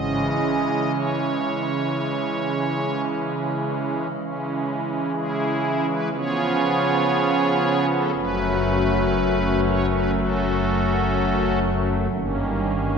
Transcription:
pipe organ
Already playing: C#3 E3 G#3 C#4 D#5
0.94 C#5
4.12 C#3 E3 G#3 C#4
5.14 C#4 E4 G#4
5.87 B4
6.13 C#3 F3 B3 C#4 F4 G#4 C#5
7.90 A4
8.15 F#1 F#2 F#3 A3 C#4 B4
9.65 C#5
9.90 B4
10.16 C#4 F#4 A4
12.11 G1 G2 D#3 A#3 C#4

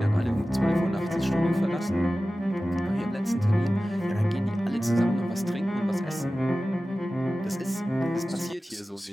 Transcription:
cello
0.01 G#2
0.13 F2
0.25 D#2
0.37 C#2
0.46 C2
0.62 E3
0.72 F3
0.85 G3
0.98 F3
1.08 E3
1.19 C2
1.31 E3
1.42 F3
1.55 G3
1.67 F3
1.78 G#3
1.91 F2
2.04 F3
2.16 G3
2.28 G#3
2.40 G3
2.53 F3
2.63 F2
2.75 F3
2.87 G3
2.98 G#3
3.13 G3
3.25 A#3
3.38 G#2
3.52 F3
3.65 G3
3.76 G#3
3.90 G3
4.01 F3
4.13 G#2
4.24 F3
4.35 G3
4.47 G#3
4.58 G3
4.70 A#3
4.82 A#2
4.97 F3
5.08 G3
5.21 F3
5.32 G3
5.45 F3
5.55 G3
5.68 G#3
5.80 G3
5.93 F3
6.05 D#3
6.21 C#3
6.34 C3
6.48 F3
6.62 G3
6.73 F3
6.87 G3
6.99 F3
7.12 C3
7.26 F3
7.39 G3
7.52 F3
7.63 G3
7.75 G#3
7.88 C3
8.01 E3
8.15 F3
8.28 G3
8.39 F3

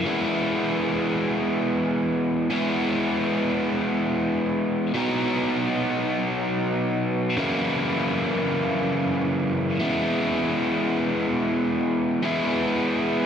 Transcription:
overdriven electric guitar
0.06 E3 G#3 B3 E4
2.50 E3 G#3 B3 E4
4.94 B2 F#3 B3 D#4
7.37 F#2 C#3 E3 A#3 E4
9.79 E3 G#3 B3 E4
12.22 E3 G#3 B3 E4

